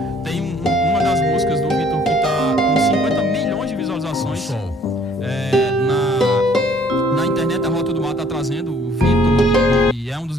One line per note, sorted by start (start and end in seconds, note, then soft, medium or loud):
0.00 0.60 C2 medium
0.00 0.61 G2 soft
0.00 0.62 C3 soft
0.29 0.63 E3 soft
0.64 2.69 F2 soft
0.64 0.98 F5 medium
0.99 2.35 C3 soft
0.99 3.05 G4 soft
0.99 1.70 F5 medium
1.22 3.24 A#4 soft
1.34 2.03 G#3 soft
1.69 2.70 C4 soft
1.69 2.06 G5 medium
2.04 2.71 G#3 soft
2.04 2.24 F5 medium
2.24 2.57 D#5 medium
2.38 3.04 C4 medium
2.58 2.73 F5 medium
2.74 4.78 G#2 medium
2.74 2.93 F5 medium
2.93 3.08 D#5 medium
3.09 4.44 D#3 soft
3.09 3.75 D#5 medium
3.43 4.11 C4 soft
3.78 4.79 D#4 soft
4.13 4.80 C4 soft
4.13 4.78 A#5 medium
4.83 6.88 G2 medium
5.18 6.53 D3 soft
5.53 6.88 B2 soft
5.53 6.18 G4 medium
5.88 6.89 D4 soft
6.21 6.89 G3 soft
6.21 6.54 B4 medium
6.55 8.27 C5 medium
6.90 8.98 C3 soft
6.90 8.99 E4 medium
7.13 9.19 G4 soft
7.26 8.63 G3 soft
7.61 8.31 E4 soft
7.97 8.99 G4 soft
8.32 9.00 E4 soft
9.01 9.91 F1 medium
9.01 9.91 F3 medium
9.01 9.91 A#3 medium
9.01 9.91 G#4 loud
9.38 9.55 G#4 medium
9.54 9.91 C5 medium
9.71 9.91 F4 soft
9.71 9.91 G#4 medium
9.71 9.91 G5 soft